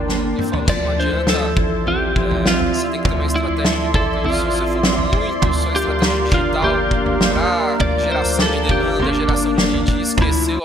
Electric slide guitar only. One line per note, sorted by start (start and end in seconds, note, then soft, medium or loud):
0.00 0.35 D4 medium
0.69 0.99 D5 medium
1.00 1.29 C5 medium
1.30 1.87 A4 medium
1.88 2.47 G4 medium
2.47 2.88 F4 medium
3.36 3.91 E4 medium
3.95 4.26 A4 medium
4.26 4.80 F4 medium
5.76 6.34 G4 medium
6.34 6.64 F4 medium
6.64 7.48 G4 medium
7.81 8.11 D5 medium
8.12 8.42 C5 medium
8.42 8.72 A4 medium
8.71 9.01 G4 medium
9.02 9.86 D4 medium
10.22 10.60 E4 medium